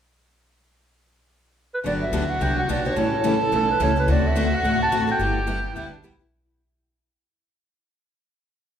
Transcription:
1.74 B4
1.84 G1 D3 F#3 B3 D4 F#4 G4 D5
2.02 E5
2.12 D2 D3 F#3 B3 D4 G4
2.30 F#5
2.40 C2 D3 F#3 B3 D4 G4 G5
2.59 F#5
2.68 B1 D3 F#3 B3 D4 G4 D5
2.85 B3 D4 G4 C#5
2.96 A1 C#3 E3 G3 A3 C#4 E4 G4 A4
3.24 C#3 E3 G3 A3 C#4 E4 G4 A4
3.43 A4
3.52 B1 C#3 E3 G3 A3 C#4 E4 G4 A4
3.71 B4
3.80 C#2 C#3 E3 G3 A3 C#4 E4 G4 A4 C#5
3.96 A3 C#4 G4 B4
4.07 D2 D3 A3 C4 F#4 A4 D5
4.27 E5
4.36 D3 A3 C4 F#4 A4
4.55 F#5
4.63 A1 D3 A3 C4 F#4 A4
4.83 A5
4.92 D3 A3 C4 F#4 A4
5.07 C4 F#4 A4
5.12 G5
5.19 G1 G3 B3 E4 G4
5.47 G3 B3 E4 G4
5.76 D2 G3 B3 E4 G4
5.92 D4
6.04 G3 B3 E4 G4
6.19 B3 E4 G4

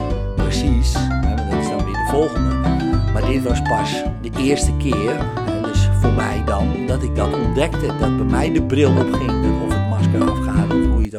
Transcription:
0.00 D4
0.09 G1 G2 B4
0.37 A1 D3 G3 B3 D4 G4
0.53 B3 G4
0.66 B1 B2
0.95 C2 C3 G3 B3 D4 G5
1.10 F5
1.23 D2 D3 F#5
1.38 G5
1.51 D3 A3 D4 F#4 B5
1.66 D4 F#4 C6
1.79 A1 E3 D6
1.94 A5
2.07 B2 A3 D4 F#5
2.22 D5
2.35 C2 C3 E5
2.51 D5
2.64 E3 G3 C4 E4 F#5
2.80 C4 E4 G5
2.93 G1 B2 E5
3.07 G4
3.20 C3 G3 C4 E4 C5
3.36 E5
3.49 D2 D3 F#5
3.65 A5
3.76 D3 A3 D4 F#4
3.92 D4 F#4
4.05 A1 A2
4.33 D3 A3 D4 F#4
4.49 D4 F#4
4.62 D2 D3
4.90 D3 A3 D4 F#4 D5
5.05 D4 F#4 B4
5.19 A1 B2 A4
5.37 F#4
5.47 A2 E4
5.64 D4
5.75 G1 G2
6.02 D3 G3 B3 F#4 G4
6.18 B3 G4
6.32 D2 D3
6.48 D5
6.58 D3 G3 B3 G4
6.74 B3 G4
6.88 D2 D3
7.16 D3 A3 D4 F#4
7.25 G#4
7.33 A4
7.44 A1 E3
7.72 D3 B4
7.89 A4
8.01 C2 C3 G4
8.29 E3 G3 C4 E4
8.44 C4 E4
8.57 G2
8.85 E3 G3 C4 E4 A4
8.97 E4 B4 C5
9.02 C4
9.14 C2 C3 C5
9.29 A4
9.42 E3 G3 C4 E4
9.70 G2 G4
9.98 E3 G3 C4 E4
10.14 C4 E4
10.21 D5
10.27 C2 C3 C5
10.55 A1 E3 G3 C4 E4
10.70 C4 E4 B4
10.83 B1 B2

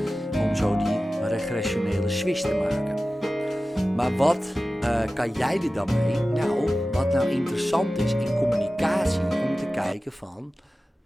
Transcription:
Already playing: C#3 F3 C4 D#4 G#4
0.07 C5, cross-stick, closed hi-hat
0.32 G#1 F3 C4 D#4 D#5, closed hi-hat
0.59 G#1 G#2 F5, kick, closed hi-hat
0.85 F3 C4 D#4 D#5, cross-stick, closed hi-hat
1.12 closed hi-hat
1.17 C#5
1.39 C5, closed hi-hat
1.65 F#2 F#3 A#3 D#4 G#4 A#4, kick, cross-stick, closed hi-hat
1.91 F#2 C5, closed hi-hat
2.18 C#5, closed hi-hat
2.43 C#2 A#3 D#4 G#4 D5, cross-stick, closed hi-hat
2.69 C#2 C#3, kick, closed hi-hat
2.74 D#5
2.98 closed hi-hat
3.21 A#3 D#4 G#4 A#4, cross-stick, closed hi-hat
3.50 closed hi-hat
3.75 F#2 F#3, kick, closed hi-hat
4.02 F#2 A#3 D#4 G#4, closed hi-hat
4.30 cross-stick, closed hi-hat
4.55 C#2 A#3 D#4 G#4, kick, closed hi-hat
4.82 C#2 C#3, kick, closed hi-hat
5.08 cross-stick, closed hi-hat
5.35 F2 D#3 A3 C#4, closed hi-hat
5.61 closed hi-hat
5.88 A#1 A#2 F3 G#3 C#4 C#5, kick, cross-stick, closed hi-hat
6.13 A#1 F4 C5, closed hi-hat
6.32 D#5
6.41 F3 G#3 C#4 G#4, closed hi-hat
6.50 F5
6.66 F2 C5, cross-stick, closed hi-hat
6.93 F2 C#5, kick, closed hi-hat
7.20 F3 G#3 C#4 F4, closed hi-hat
7.46 G#4, cross-stick, closed hi-hat
7.72 F3 G#3 C#4 C5, closed hi-hat
7.99 A#1 A#2 F3 G#3 C#4, kick, closed hi-hat
8.03 C#5
8.25 A#1 D5, closed hi-hat
8.52 D#5, cross-stick, closed hi-hat
8.78 F2 F3 G#3 C#4 D#5, closed hi-hat
9.04 F2 A#4, kick, closed hi-hat
9.31 F3 G#3 C#4, cross-stick, closed hi-hat
9.58 closed hi-hat
9.84 F#3 A#3 C#4, closed hi-hat

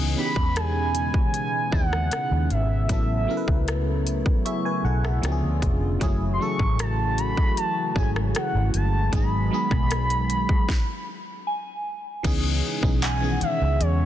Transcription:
Already playing: C#2 B2 C#3 E3 G#3 B3 C#4 D#4 G#4
0.16 E3 B3 C#4 D#4 G4 B5
0.26 G#4
0.36 E2, kick
0.56 G#5 B5, cross-stick, closed hi-hat
0.95 closed hi-hat
1.14 kick
1.34 G#5, closed hi-hat
1.71 D#2 B3 C#4 D#4 E4 G#4 F#5, kick
1.93 cross-stick
2.11 cross-stick, closed hi-hat
2.31 D#2
2.50 G#1 E5, closed hi-hat
2.88 A1 F#3 A3 B3 C#4 E4 A4, kick, closed hi-hat
3.27 F#3 B3 C#4 E4 A#4
3.37 B4
3.48 C#2, kick
3.68 cross-stick, closed hi-hat
4.07 closed hi-hat
4.26 kick
4.45 G#4 E5 C#6, closed hi-hat
4.65 B4 G#5
4.84 B1 A4 F#5
5.04 G#4 E5, cross-stick
5.22 C#2 C#3 D3 F3 B3 C#4 D4 F4 G4, cross-stick, closed hi-hat
5.32 G#4
5.43 D2
5.62 F1, kick, closed hi-hat
6.00 F#1 E3 F#3 A3 C#4 E4 F#4 G#4, kick, closed hi-hat
6.33 C6
6.39 F#3 A3 C#4 E4 A4 C#6
6.59 A1, kick
6.79 A5, cross-stick, closed hi-hat
7.18 B5, closed hi-hat
7.37 kick
7.57 A5, closed hi-hat
7.95 G#1 F#3 G#3 C#4 E4 G#4 G#5, kick
8.02 A3
8.16 cross-stick
8.35 F#5, cross-stick, closed hi-hat
8.54 G#1
8.74 G1 A5, closed hi-hat
9.12 G#1 D#3 F#3 G#3 B3 D#4 G#4 B5, kick, closed hi-hat
9.51 F#3 G#3 B3 D#4 G#4
9.71 B1, kick, cross-stick
9.91 cross-stick, closed hi-hat
10.10 closed hi-hat
10.30 closed hi-hat
10.49 kick
10.69 kick, snare
11.47 G#5
12.23 C#2 B2 C#3 E3 G#3 B3 C#4 D#4 G#4, kick, closed hi-hat, crash
12.82 B1 E3 B3 C#4 D#4 G#4, kick
13.02 F#5 G#5, clap, closed hi-hat
13.21 D#3 E3 B3 C#4 G#4
13.41 E5, muted fingered electric bass stroke, closed hi-hat
13.61 C#2
13.81 E2 C#5, closed hi-hat

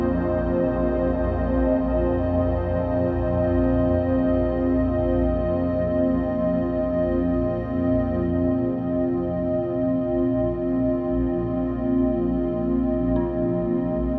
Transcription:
Already playing: A#1 F2 C4 F4 C5 D#5
8.29 A#1
11.33 A#3
13.16 C4

